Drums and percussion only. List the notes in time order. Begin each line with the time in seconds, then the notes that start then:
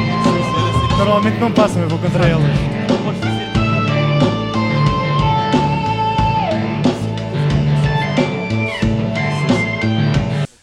0.09 snare
0.24 snare, ride
0.58 snare
0.74 floor tom
0.90 kick, ride, splash
1.23 ride
1.56 snare, ride
1.90 ride
2.22 kick, ride
2.55 kick, ride
2.89 snare, ride
3.22 snare, ride
3.55 kick, ride
3.87 ride
4.20 snare, ride
4.54 ride
4.86 kick, ride
5.19 kick, ride
5.37 snare
5.52 snare, ride
5.86 snare, ride
6.18 kick, ride
6.51 ride
6.84 snare, ride
7.17 ride
7.50 kick, ride
7.83 kick, ride
8.17 snare, ride
8.50 snare, ride
8.82 kick, ride
9.15 ride
9.49 snare, ride
9.81 ride
10.14 kick, ride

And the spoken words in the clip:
Sim, Há das cenas- Normalmente não passam, eu vou contra tu elas. nu- Tu, nunca podes dizer tipo, epá, ah, senti que a vida me passou à frente. Bro, tu és cego, não vês nada. Sim, Eu sim. também não vi, olha.